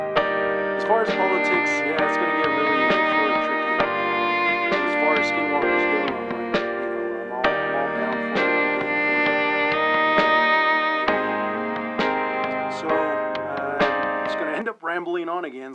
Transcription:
0.00 0.14 G#1 medium
0.00 0.13 C3 medium
0.00 0.13 D#3 medium
0.00 0.13 G#3 medium
0.00 0.19 G#3 medium
0.00 0.18 C4 medium
0.00 0.16 D#4 medium
0.00 0.17 G4 medium
0.00 3.76 G4 medium
0.00 0.37 D#5 medium
0.00 0.19 F5 medium
0.00 0.18 G5 medium
0.16 1.49 G1 medium
0.16 1.49 G2 medium
0.16 11.04 A#2 medium
0.16 1.49 G3 medium
0.16 7.40 G3 medium
0.16 1.03 A#3 loud
0.16 7.40 A#3 medium
0.16 1.03 D#4 loud
0.16 1.03 G4 loud
0.16 1.03 D5 loud
0.16 kick loud
0.16 floor tom loud
0.86 floor tom medium
1.07 1.94 D#3 medium
1.07 1.94 A#3 medium
1.07 1.95 D4 medium
1.07 1.95 G4 medium
1.07 1.95 D5 medium
1.07 snare medium
1.52 2.40 G1 medium
1.52 floor tom medium
1.97 2.84 A#3 medium
1.97 2.85 D#4 medium
1.97 3.85 D#4 medium
1.97 2.85 G4 medium
1.97 2.85 D5 medium
1.97 kick medium
1.97 floor tom medium
2.44 3.31 F1 medium
2.44 kick medium
2.67 floor tom medium
2.88 3.75 A#3 medium
2.88 3.75 D#4 medium
2.88 3.76 G4 medium
2.88 3.76 D5 medium
2.88 snare loud
3.12 floor tom medium
3.35 floor tom medium
3.78 5.13 G1 loud
3.78 5.12 G2 medium
3.78 5.12 D3 medium
3.78 4.66 A#3 medium
3.78 4.66 F4 medium
3.78 7.41 F4 medium
3.78 4.66 G4 medium
3.78 4.67 D5 loud
3.78 kick loud
3.78 floor tom loud
3.83 4.75 F4 loud
4.49 floor tom medium
4.70 5.57 A#3 medium
4.70 5.57 F4 medium
4.70 5.58 G4 medium
4.70 5.58 D5 medium
4.70 snare medium
4.74 5.64 D4 medium
5.16 6.03 G1 medium
5.16 kick medium
5.16 floor tom medium
5.61 6.48 A#3 medium
5.61 6.13 D4 medium
5.61 6.48 F4 medium
5.61 6.49 G4 medium
5.61 6.49 C5 medium
5.61 floor tom medium
6.08 7.40 F1 medium
6.08 7.00 A#3 medium
6.08 kick medium
6.31 floor tom medium
6.52 7.39 A#3 medium
6.52 7.39 F4 medium
6.52 7.40 G4 medium
6.52 7.40 D5 medium
6.52 snare loud
7.44 8.76 D#2 medium
7.44 8.76 A#2 medium
7.44 11.05 G3 medium
7.44 8.30 A#3 loud
7.44 11.05 A#3 medium
7.44 8.30 D#4 medium
7.44 8.31 G4 loud
7.44 8.31 D5 loud
7.44 kick loud
7.44 floor tom loud
7.92 8.38 A#3 medium
8.13 floor tom medium
8.34 9.21 D#3 medium
8.34 9.21 A#3 medium
8.34 8.81 D4 medium
8.34 8.42 F4 soft
8.34 9.22 C5 medium
8.34 snare medium
8.42 9.25 G4 medium
8.80 9.67 A#1 medium
8.80 9.75 D4 loud
8.80 floor tom medium
9.25 10.12 D#3 medium
9.25 10.12 A#3 medium
9.25 10.12 G4 medium
9.25 10.13 D5 medium
9.25 kick medium
9.25 floor tom medium
9.72 10.59 G1 loud
9.72 11.09 D#4 loud
9.72 kick medium
9.94 floor tom medium
10.16 11.03 A#3 medium
10.16 11.03 D#4 medium
10.16 11.03 G4 medium
10.16 11.04 D5 medium
10.16 snare loud
11.07 12.40 G#1 medium
11.07 12.40 G#2 medium
11.07 14.62 C3 medium
11.07 12.40 D#3 medium
11.07 14.62 G#3 medium
11.07 11.58 G#3 medium
11.07 11.94 C4 medium
11.07 11.94 D#4 medium
11.07 11.94 G#4 medium
11.07 11.95 D#5 loud
11.07 kick medium
11.07 floor tom loud
11.57 12.03 A#3 medium
11.76 floor tom medium
11.98 12.85 C4 medium
11.98 12.91 C4 medium
11.98 12.85 D#4 medium
11.98 12.85 G#4 medium
11.98 12.86 A#4 medium
11.98 snare medium
12.44 13.31 G#1 medium
12.44 floor tom medium
12.89 13.76 C4 medium
12.89 13.76 D#4 medium
12.89 13.76 G#4 medium
12.89 13.76 D#5 medium
12.89 floor tom medium
13.35 14.62 G1 loud
13.35 kick medium
13.57 floor tom medium
13.79 14.62 C4 medium
13.79 14.62 D#4 medium
13.79 14.62 G#4 medium
13.79 14.62 D5 medium
13.79 14.23 F5 medium
13.79 snare loud
14.03 floor tom medium
14.26 14.62 D#5 medium
14.26 floor tom medium

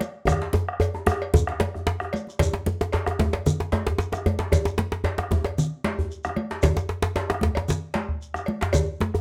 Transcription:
0.00 bombo rim soft
0.00 cowbell soft
0.00 high conga medium
0.00 shekere soft
0.27 bombo rim loud
0.27 bombo low medium
0.27 cowbell medium
0.27 djembe tone loud
0.27 high conga soft
0.27 low conga medium
0.27 djembe bass medium
0.27 shekere medium
0.41 bombo rim soft
0.41 djembe slap medium
0.41 high conga soft
0.53 high conga medium
0.53 djembe tone loud
0.69 bombo rim medium
0.80 cowbell medium
0.80 djembe tone loud
0.80 high conga soft
0.80 shekere soft
0.94 high conga soft
0.94 djembe tone medium
1.06 bombo rim loud
1.06 high conga medium
1.06 djembe tone medium
1.06 djembe bass medium
1.06 shekere soft
1.22 cowbell soft
1.34 bombo low loud
1.34 high conga soft
1.34 djembe tone loud
1.34 low conga medium
1.34 shekere medium
1.47 bombo rim medium
1.47 djembe slap medium
1.60 cowbell soft
1.60 djembe slap loud
1.60 high conga medium
1.74 bombo rim soft
1.74 djembe slap soft
1.74 djembe bass medium
1.87 bombo rim soft
1.87 djembe slap loud
2.00 bombo rim medium
2.00 djembe tone medium
2.13 bombo rim soft
2.13 cowbell medium
2.13 djembe slap soft
2.13 high conga medium
2.13 shekere soft
2.27 djembe slap soft
2.27 high conga soft
2.27 shekere soft
2.39 bombo low loud
2.39 cowbell medium
2.39 djembe slap medium
2.39 low conga medium
2.39 djembe bass medium
2.39 shekere medium
2.54 djembe slap medium
2.54 high conga soft
2.66 high conga medium
2.66 djembe tone medium
2.81 djembe slap medium
2.92 cowbell soft
2.92 djembe slap medium
2.92 djembe tone medium
3.06 bombo rim medium
3.06 djembe slap medium
3.06 djembe tone medium
3.06 high conga soft
3.19 bombo low loud
3.19 djembe slap soft
3.19 djembe slap loud
3.19 high conga medium
3.19 djembe bass medium
3.33 bombo rim soft
3.33 cowbell soft
3.33 djembe slap medium
3.46 bombo rim soft
3.46 djembe tone medium
3.46 low conga medium
3.46 shekere medium
3.60 djembe slap medium
3.72 cowbell soft
3.72 djembe slap medium
3.72 djembe tone medium
3.72 high conga medium
3.86 bombo low medium
3.86 djembe slap medium
3.86 djembe bass medium
3.98 djembe slap medium
3.98 shekere soft
4.12 bombo rim medium
4.12 djembe slap medium
4.12 djembe tone medium
4.12 shekere soft
4.26 cowbell soft
4.26 djembe tone medium
4.26 high conga medium
4.39 djembe slap medium
4.39 high conga soft
4.52 bombo low medium
4.52 cowbell medium
4.52 djembe tone medium
4.52 djembe bass medium
4.52 low conga medium
4.52 shekere medium
4.65 djembe slap medium
4.65 high conga soft
4.65 shekere soft
4.78 djembe slap loud
4.78 high conga medium
4.92 djembe slap medium
5.04 cowbell soft
5.04 djembe slap medium
5.04 djembe tone medium
5.18 bombo rim medium
5.18 djembe slap medium
5.18 djembe tone medium
5.18 high conga soft
5.31 bombo low medium
5.31 djembe slap soft
5.31 djembe tone medium
5.31 high conga medium
5.31 djembe bass medium
5.44 bombo rim soft
5.44 cowbell soft
5.44 djembe slap medium
5.58 bombo rim soft
5.58 low conga medium
5.58 shekere medium
5.84 cowbell soft
5.84 djembe slap medium
5.84 high conga medium
5.98 bombo low medium
5.98 djembe bass medium
6.11 shekere soft
6.24 bombo rim medium
6.24 djembe tone medium
6.24 shekere soft
6.36 cowbell soft
6.36 high conga medium
6.50 djembe slap medium
6.50 high conga soft
6.63 bombo low medium
6.63 cowbell medium
6.63 djembe slap loud
6.63 low conga medium
6.63 djembe bass medium
6.63 shekere soft
6.77 djembe slap medium
6.77 shekere soft
6.89 djembe slap medium
7.02 djembe slap loud
7.16 cowbell soft
7.16 djembe slap medium
7.29 bombo rim medium
7.29 djembe slap medium
7.29 high conga soft
7.29 djembe tone medium
7.41 bombo low medium
7.41 djembe slap soft
7.41 djembe slap medium
7.41 high conga medium
7.55 bombo rim soft
7.55 cowbell soft
7.55 djembe slap medium
7.68 bombo rim soft
7.68 djembe slap medium
7.68 low conga medium
7.68 shekere medium
7.94 cowbell soft
7.94 djembe slap medium
7.94 high conga medium
8.09 bombo low medium
8.22 shekere soft
8.34 bombo rim medium
8.34 djembe tone medium
8.34 shekere soft
8.46 cowbell soft
8.46 high conga medium
8.61 djembe slap medium
8.61 djembe slap loud
8.61 high conga soft
8.73 bombo low loud
8.73 cowbell medium
8.73 djembe tone medium
8.73 djembe bass medium
8.73 low conga medium
8.73 shekere medium
9.00 djembe slap medium
9.00 high conga medium
9.14 bombo rim soft
9.14 djembe tone medium

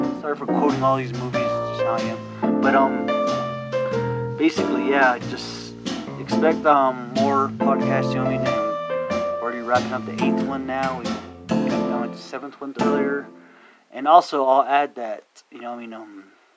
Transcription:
0.03 0.45 D#2 medium
0.03 brush sweep soft
0.03 kick soft
0.03 snare soft
0.47 0.66 F#3 medium
0.47 0.66 A#3 medium
0.47 0.67 C4 medium
0.47 0.67 D#4 medium
0.47 muted upright bass stroke soft
0.68 1.31 C2 medium
0.68 kick soft
0.68 snare medium
0.68 hi-hat pedal medium
1.13 snare soft
1.33 1.96 A#1 medium
1.33 1.80 D5 medium
1.33 brush sweep soft
1.33 kick soft
1.33 snare soft
1.79 2.45 C5 medium
1.97 2.60 A1 medium
1.97 kick soft
1.97 snare medium
1.97 hi-hat pedal medium
2.42 3.23 F3 medium
2.42 3.24 A3 medium
2.42 3.24 C4 medium
2.42 3.24 D4 medium
2.42 2.49 E5 medium
2.62 3.04 G1 medium
2.62 3.10 F5 medium
2.62 brush sweep soft
2.62 kick soft
2.62 snare soft
3.06 3.74 D5 loud
3.06 muted upright bass stroke soft
3.27 3.90 F1 medium
3.27 kick soft
3.27 snare medium
3.27 hi-hat pedal medium
3.72 3.93 C5 medium
3.72 snare soft
3.91 4.33 E1 medium
3.91 6.27 A#4 medium
3.91 brush sweep soft
3.91 kick soft
3.91 snare soft
4.35 muted upright bass stroke soft
4.56 5.19 G1 medium
4.56 4.97 G3 medium
4.56 4.97 A#3 medium
4.56 4.97 D4 medium
4.56 4.98 E4 medium
4.56 kick soft
4.56 snare medium
4.56 hi-hat pedal medium
5.01 snare soft
5.21 5.84 A#1 medium
5.21 brush sweep soft
5.21 kick soft
5.21 snare soft
5.85 6.07 D#2 medium
5.85 kick soft
5.85 snare medium
5.85 hi-hat pedal medium
6.07 6.28 C#2 medium
6.28 6.49 A#1 medium
6.28 6.49 F3 medium
6.28 6.50 A3 medium
6.28 6.50 C4 medium
6.28 6.50 E4 medium
6.28 snare soft
6.50 7.13 D2 medium
6.50 brush sweep soft
6.50 snare soft
7.15 7.57 A1 medium
7.15 kick soft
7.15 snare medium
7.15 hi-hat pedal medium
7.59 8.42 F3 medium
7.59 8.42 A3 medium
7.59 8.42 C4 medium
7.59 8.42 E4 medium
7.59 7.81 C5 medium
7.59 muted upright bass stroke soft
7.80 8.43 C2 medium
7.80 8.22 D5 medium
7.80 brush sweep soft
7.80 kick soft
7.80 snare soft
8.25 8.46 E5 medium
8.45 9.08 E2 medium
8.45 8.91 D5 loud
8.45 kick soft
8.45 snare medium
8.45 hi-hat pedal medium
8.90 9.11 C5 medium
9.10 9.73 F2 medium
9.10 11.45 D5 medium
9.10 brush sweep medium
9.10 kick soft
9.10 snare soft
9.75 10.38 A2 medium
9.75 snare soft
9.75 hi-hat pedal medium
10.18 10.39 F3 medium
10.18 10.39 A3 medium
10.18 10.39 C4 medium
10.18 10.39 E4 medium
10.18 high tom medium
10.40 11.03 E2 medium
10.40 high tom medium
10.83 high tom medium
11.04 11.47 F2 medium
11.04 snare medium
11.04 hi-hat pedal soft
11.49 11.68 D2 medium
11.49 11.69 F3 medium
11.49 11.68 A3 soft
11.49 11.69 C4 medium
11.49 11.69 E4 medium
11.49 muted upright bass stroke soft
11.49 kick medium
11.49 crash medium
11.69 11.94 D2 medium
11.69 11.97 F3 medium
11.69 11.97 A3 medium
11.69 11.98 C4 medium
11.69 11.98 E4 medium
11.69 11.95 D5 medium
11.69 kick medium
11.69 snare medium
12.79 12.98 D2 medium
12.79 12.99 F3 medium
12.79 12.98 A3 medium
12.79 12.99 C4 medium
12.79 12.99 E4 medium
12.79 12.99 D5 medium
12.79 kick medium
12.79 snare medium
12.79 crash medium

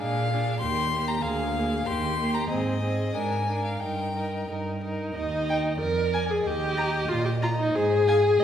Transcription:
0.00 0.55 A#2 soft
0.00 0.31 D4 soft
0.00 0.31 G#4 soft
0.00 0.59 F5 medium
0.32 0.62 D4 soft
0.32 0.61 G#4 soft
0.60 1.17 D#2 soft
0.60 0.93 A#3 soft
0.60 0.93 G4 soft
0.60 1.09 C6 medium
0.94 1.24 A#3 soft
0.94 1.23 G4 soft
1.08 1.24 A#5 medium
1.23 1.80 D2 medium
1.23 1.56 A#3 soft
1.23 1.55 G#4 medium
1.23 1.87 F5 medium
1.56 1.87 A#3 soft
1.56 1.87 G#4 soft
1.86 2.43 D#2 medium
1.86 2.19 A#3 soft
1.86 2.19 G4 soft
1.86 2.36 C6 medium
2.20 2.50 A#3 soft
2.20 2.48 G4 soft
2.34 2.48 A#5 medium
2.49 3.08 G#2 medium
2.49 2.82 C4 soft
2.49 2.81 G#4 medium
2.49 3.16 D#5 medium
2.83 3.15 C4 soft
2.83 3.15 G#4 soft
3.15 3.74 G#2 soft
3.15 3.47 D4 soft
3.15 3.48 A#4 soft
3.15 3.64 G#5 medium
3.48 3.81 D4 soft
3.48 3.81 A#4 soft
3.65 3.82 F5 soft
3.80 4.41 G2 soft
3.80 4.14 D#4 soft
3.80 4.15 A#4 soft
3.80 4.48 G5 soft
4.15 4.48 D#4 soft
4.15 4.48 A#4 soft
4.49 5.08 G2 soft
4.49 4.81 D#4 soft
4.49 4.83 A#4 soft
4.82 5.14 D#4 soft
4.82 5.15 A#4 soft
5.15 5.69 D#2 soft
5.15 5.76 D#4 medium
5.15 5.76 D#5 soft
5.50 5.64 G5 soft
5.79 6.34 F2 soft
5.79 6.32 A#4 medium
5.79 6.43 D5 soft
6.14 6.28 G#5 soft
6.30 6.48 G#4 medium
6.45 6.98 D#2 medium
6.45 7.10 G4 medium
6.45 7.72 D#5 medium
6.77 6.92 A#5 soft
7.09 7.64 A#2 medium
7.09 7.25 F4 medium
7.25 7.32 G4 soft
7.42 7.49 F4 medium
7.42 7.58 A#5 soft
7.60 7.77 D#4 medium
7.74 8.28 G#2 medium
7.74 8.42 G#4 medium
7.74 8.06 C5 soft
8.07 8.15 F5 medium
8.07 8.23 G#5 medium
8.38 8.44 A#2 medium
8.38 8.44 D#5 medium
8.38 8.44 G5 soft

